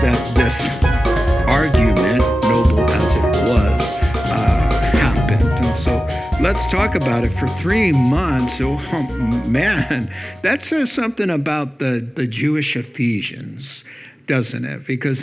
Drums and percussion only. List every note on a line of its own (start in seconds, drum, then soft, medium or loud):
0.13 cross-stick medium
0.13 closed hi-hat medium
0.13 high conga medium
0.25 closed hi-hat medium
0.36 kick medium
0.36 cross-stick medium
0.36 closed hi-hat medium
0.59 closed hi-hat medium
0.59 low conga medium
0.71 closed hi-hat medium
0.71 high conga medium
0.82 kick loud
0.82 closed hi-hat medium
0.82 high conga medium
1.05 cross-stick medium
1.05 closed hi-hat medium
1.16 closed hi-hat medium
1.16 high conga medium
1.28 kick medium
1.28 closed hi-hat medium
1.39 high conga medium
1.50 closed hi-hat medium
1.50 low conga medium
1.63 closed hi-hat medium
1.74 kick loud
1.74 closed hi-hat medium
1.96 cross-stick medium
1.96 closed hi-hat medium
1.96 high conga medium
2.08 closed hi-hat medium
2.19 kick medium
2.19 cross-stick medium
2.19 closed hi-hat medium
2.42 closed hi-hat medium
2.54 closed hi-hat medium
2.54 high conga medium
2.64 kick loud
2.64 closed hi-hat medium
2.64 high conga medium
2.88 cross-stick medium
2.88 closed hi-hat medium
2.99 closed hi-hat medium
2.99 high conga medium
3.11 kick medium
3.11 closed hi-hat medium
3.22 high conga medium
3.33 closed hi-hat medium
3.33 low conga medium
3.46 closed hi-hat medium
3.57 kick loud
3.57 closed hi-hat medium
3.79 cross-stick medium
3.79 closed hi-hat medium
3.79 high conga medium
3.91 closed hi-hat medium
4.02 kick medium
4.02 closed hi-hat medium
4.14 cross-stick medium
4.25 closed hi-hat medium
4.25 low conga medium
4.37 closed hi-hat medium
4.37 high conga medium
4.48 kick loud
4.48 closed hi-hat medium
4.48 high conga medium
4.71 cross-stick medium
4.71 closed hi-hat medium
4.83 closed hi-hat medium
4.83 high conga medium
4.83 low conga medium
4.94 kick medium
4.94 snare medium
5.16 mid tom loud
5.16 low conga medium
5.29 floor tom medium
5.40 kick medium
5.40 closed hi-hat medium
5.63 cross-stick medium
5.63 closed hi-hat medium
5.74 closed hi-hat medium
5.74 high conga medium
5.86 kick medium
5.86 cross-stick medium
5.86 closed hi-hat medium
6.08 closed hi-hat medium
6.08 low conga medium
6.21 closed hi-hat medium
6.32 kick medium
6.32 closed hi-hat medium
6.43 high conga medium
6.55 cross-stick medium
6.55 closed hi-hat medium
6.67 closed hi-hat medium
6.78 kick medium
6.78 closed hi-hat medium
7.01 closed hi-hat medium
7.12 closed hi-hat medium
7.12 high conga medium
7.24 kick medium
7.24 closed hi-hat medium
7.47 cross-stick medium
7.47 closed hi-hat medium
7.59 closed hi-hat medium
7.59 high conga medium
7.70 kick medium
7.70 cross-stick medium
7.70 closed hi-hat medium
7.93 closed hi-hat medium
7.93 low conga medium
8.05 closed hi-hat medium
8.16 kick medium
8.16 closed hi-hat soft
8.28 high conga medium
8.39 cross-stick medium
8.39 closed hi-hat medium
8.51 closed hi-hat medium
8.62 kick medium
8.62 closed hi-hat soft
8.85 closed hi-hat medium
8.85 low conga medium
8.97 closed hi-hat medium
8.97 high conga medium
9.09 closed hi-hat medium
9.31 cross-stick medium
9.31 closed hi-hat medium
9.44 closed hi-hat medium
9.55 cross-stick medium
9.55 closed hi-hat medium
9.78 closed hi-hat medium
9.90 closed hi-hat medium
10.01 closed hi-hat medium
10.24 cross-stick medium
10.24 closed hi-hat medium
10.36 closed hi-hat medium
10.47 closed hi-hat medium
10.71 closed hi-hat medium
10.82 closed hi-hat medium
10.94 closed hi-hat medium
11.17 cross-stick medium
11.17 closed hi-hat medium
11.29 closed hi-hat medium
11.40 closed hi-hat soft
11.52 cross-stick medium
11.63 closed hi-hat medium
11.75 closed hi-hat medium
11.86 closed hi-hat soft
12.10 cross-stick medium
12.10 closed hi-hat medium
12.21 closed hi-hat soft
12.33 closed hi-hat soft
12.56 cross-stick medium
12.56 closed hi-hat medium
12.68 closed hi-hat soft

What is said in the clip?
that this argument, noble as it was, uh, happened. And so let's talk about it. For three months, oh, oh man, that says something about the, the Jewish Ephesians, doesn't it? Because